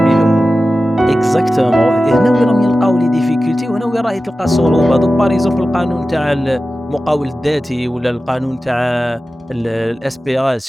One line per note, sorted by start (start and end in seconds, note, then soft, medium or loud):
0.00 0.94 A2 soft
0.00 0.94 E3 soft
0.00 0.95 C4 soft
0.00 0.95 E4 medium
0.00 1.01 E5 medium
0.98 1.70 F#4 medium
0.98 1.75 F#5 medium
1.72 2.09 E4 soft
1.72 2.08 E5 medium
2.11 2.64 B2 soft
2.11 4.13 B3 soft
2.11 2.64 D4 soft
2.11 4.12 B4 soft
4.44 9.22 E2 soft
4.51 9.29 B2 soft
4.58 9.36 G3 soft
4.65 9.43 E4 soft
4.72 9.49 B4 soft
4.79 9.56 D5 soft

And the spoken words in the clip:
بهم هما. إكزاكتومون. هنا وين راهم يلقاو لي ديفيكولتي وهنا وين راهي تلقى صعوبة. دوك باريزون في القانون تاع المقاول الذاتي ولا القانون تاع الاس بي اس